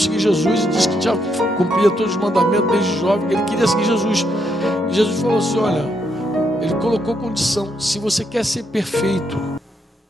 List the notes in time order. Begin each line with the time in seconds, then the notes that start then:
Already playing: D#2 D#3 A#3 D#4 A#4 D#5
0.00 F#3
0.16 D#3
0.31 A#3
0.46 F#3 F4 F5
0.65 D#3
0.75 F#2 F#4 C#5 F#5
0.95 A#3
1.11 F#3
1.26 C#4
1.39 A#3 A#4 A#5
1.57 F#3
1.71 C#5 A#5 C#6
1.89 A#3
2.05 F#3
2.22 C#4
2.35 A#3 B4 B5
2.55 F#3
2.69 F#2 A#4 A#5
2.88 G#3
3.04 F3
3.21 C#4
3.34 G#3 G#4 G#5
3.53 F3
3.62 C#6
3.66 B4 G#5 B5
3.84 G#3
4.00 F3
4.14 C#4
4.31 G#3
4.46 F3
4.62 F#2 C#4 A#4 C#5
4.82 A#3
5.01 F#3
5.17 C#3
5.29 A#3 G#4 G#5
5.50 F#3
5.64 B1 F#4 D#5 F#5
5.85 F#3
6.03 D#3
6.20 B3
6.34 F#3 D#4 D#5
6.54 D#3
6.69 C#2 C#3 F3 G#3 C#4 G#4 C#5
8.94 F#1 A#4
9.31 C#3